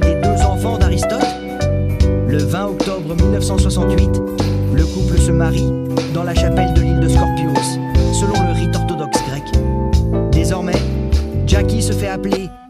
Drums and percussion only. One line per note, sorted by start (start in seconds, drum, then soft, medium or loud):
0.02 kick medium
0.02 closed hi-hat medium
0.23 closed hi-hat soft
0.42 kick medium
0.42 closed hi-hat medium
0.81 kick medium
0.81 closed hi-hat medium
1.21 snare loud
1.21 closed hi-hat medium
1.61 closed hi-hat medium
2.00 kick medium
2.00 closed hi-hat medium
2.39 closed hi-hat medium
2.80 snare loud
2.80 closed hi-hat medium
3.18 kick medium
3.18 closed hi-hat medium
3.58 kick medium
3.58 closed hi-hat medium
3.98 kick medium
3.98 closed hi-hat medium
4.38 snare medium
4.38 closed hi-hat medium
4.78 kick medium
4.78 open hi-hat medium
5.17 kick medium
5.17 closed hi-hat medium
5.57 closed hi-hat medium
5.97 snare loud
5.97 closed hi-hat medium
6.36 kick medium
6.36 closed hi-hat medium
6.76 kick medium
6.76 closed hi-hat medium
7.15 kick medium
7.15 closed hi-hat medium
7.55 snare medium
7.55 closed hi-hat medium
7.95 kick medium
7.95 snare soft
7.95 open hi-hat medium
8.35 closed hi-hat medium
8.74 closed hi-hat medium
9.14 snare loud
9.14 closed hi-hat medium
9.53 kick medium
9.53 closed hi-hat medium
9.93 kick medium
9.93 closed hi-hat medium
10.33 kick medium
10.33 closed hi-hat medium
10.72 snare loud
10.72 closed hi-hat medium
11.12 kick medium
11.12 snare soft
11.12 closed hi-hat medium
11.52 kick medium
11.52 closed hi-hat medium
11.91 closed hi-hat medium
12.32 snare loud
12.32 closed hi-hat medium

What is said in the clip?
des deux enfants d'Aristote, le 20 octobre 1968, le couple se marie dans la chapelle de l'île de Scorpios, selon le rite orthodoxe grec. Désormais, Jackie se fait appeler